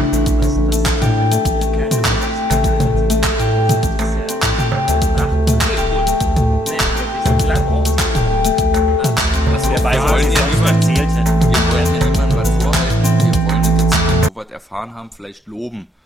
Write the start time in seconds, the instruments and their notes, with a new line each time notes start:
Already playing: harp A3 C4 D4 E4 G4
0.12 analog synth bass A1, harp A3, darbuka ka, shaker
0.26 kick, closed hi-hat, shaker
0.42 harp A3, closed hi-hat, darbuka dum, shaker
0.56 analog synth bass A1
0.72 harp A3, closed hi-hat, shaker
0.86 kick, clap, closed hi-hat, shaker
1.01 analog synth bass A2, harp G4, closed hi-hat, mid tom, shaker
1.31 harp A3, closed hi-hat, shaker
1.45 analog synth bass A1, kick, closed hi-hat, shaker
1.61 harp A3, closed hi-hat, shaker
1.91 harp C4, closed hi-hat, mid tom, shaker
2.05 analog synth bass A2, kick, clap, closed hi-hat, shaker
2.21 harp G4, darbuka ka, darbuka tek, shaker
2.50 analog synth bass A1, harp A3, closed hi-hat, darbuka ka, darbuka tek, darbuka dum, shaker
2.64 kick, closed hi-hat, shaker
2.80 harp A3, closed hi-hat, mid tom, darbuka dum, shaker
2.94 analog synth bass A1
3.10 harp A3, closed hi-hat, darbuka ka, shaker
3.23 kick, clap, closed hi-hat, darbuka tek, shaker
3.39 analog synth bass A2, harp G4, closed hi-hat, shaker
3.69 harp A3, closed hi-hat, mid tom, shaker
3.83 analog synth bass A1, kick, closed hi-hat, shaker
3.99 harp A3, closed hi-hat, darbuka tek, shaker
4.12 darbuka ka
4.29 harp C4, closed hi-hat, shaker
4.42 analog synth bass A2, kick, clap, closed hi-hat, shaker
4.58 harp G4, mid tom, shaker
4.72 darbuka tek, darbuka dum
4.88 analog synth bass D2, harp A3, closed hi-hat, darbuka ka, shaker
5.02 kick, closed hi-hat, shaker
5.17 harp A3, closed hi-hat, darbuka dum, shaker
5.32 analog synth bass D2
5.47 harp A3, closed hi-hat, mid tom, shaker
5.61 kick, clap, closed hi-hat, shaker
5.77 analog synth bass D1, harp G4, closed hi-hat, shaker
6.07 harp A3, closed hi-hat, shaker
6.20 analog synth bass D2, kick, closed hi-hat, shaker
6.36 harp A3, closed hi-hat, mid tom, shaker
6.66 harp C4, closed hi-hat, shaker
6.80 analog synth bass D1, kick, clap, closed hi-hat, shaker
6.96 harp G4, darbuka ka, darbuka tek, shaker
7.25 analog synth bass D2, harp A3, closed hi-hat, mid tom, darbuka ka, darbuka tek, darbuka dum, shaker
7.39 kick, closed hi-hat, shaker
7.55 harp A3, closed hi-hat, darbuka dum, shaker
7.69 analog synth bass D2
7.85 harp A3, closed hi-hat, darbuka ka, shaker
7.99 kick, clap, closed hi-hat, darbuka tek, shaker
8.15 analog synth bass D1, harp G4, closed hi-hat, mid tom, shaker
8.45 harp A3, closed hi-hat, shaker
8.58 analog synth bass D2, kick, closed hi-hat, shaker
8.74 harp A3, closed hi-hat, darbuka tek, shaker
8.88 darbuka ka
9.04 harp A3, closed hi-hat, mid tom, shaker
9.18 analog synth bass D2, kick, clap, closed hi-hat, shaker
9.34 harp C4, closed hi-hat, shaker
9.47 darbuka tek, darbuka dum
9.63 analog synth bass A1, harp C4, closed hi-hat, darbuka ka, shaker
9.77 harp A3, kick, closed hi-hat, shaker
9.93 closed hi-hat, darbuka dum, shaker
10.07 analog synth bass A1, harp B3, shaker
10.23 closed hi-hat, darbuka ka, shaker
10.36 harp E3, kick, clap, closed hi-hat, shaker
10.53 analog synth bass A2, closed hi-hat, mid tom, shaker
10.66 harp C4, shaker
10.82 closed hi-hat, shaker
10.95 analog synth bass A1, harp C4, kick, closed hi-hat, darbuka ka, shaker
11.12 shaker
11.26 harp A3, darbuka tek, shaker
11.41 closed hi-hat, mid tom, darbuka ka, shaker
11.55 analog synth bass E2, harp A3, kick, clap, closed hi-hat, shaker
11.71 closed hi-hat, shaker
11.85 harp C4, shaker
12.01 analog synth bass A1, closed hi-hat, darbuka ka, darbuka tek, darbuka dum, shaker
12.14 harp A3, kick, closed hi-hat, shaker
12.30 closed hi-hat, mid tom, darbuka dum, shaker
12.44 analog synth bass A1, harp B3, shaker
12.60 closed hi-hat, darbuka ka, shaker
12.74 harp E3, kick, clap, closed hi-hat, darbuka tek, shaker
12.90 analog synth bass A2, closed hi-hat, shaker
13.04 harp C4, shaker
13.20 closed hi-hat, mid tom, shaker
13.33 analog synth bass A1, harp C4, kick, closed hi-hat, shaker
13.49 closed hi-hat, darbuka tek, shaker
13.63 harp A3, darbuka ka, shaker
13.79 closed hi-hat, darbuka ka, shaker
13.93 analog synth bass E2, harp A3, kick, clap, closed hi-hat, shaker
14.08 closed hi-hat, mid tom, darbuka ka, shaker
14.23 harp C4, darbuka tek, darbuka dum, shaker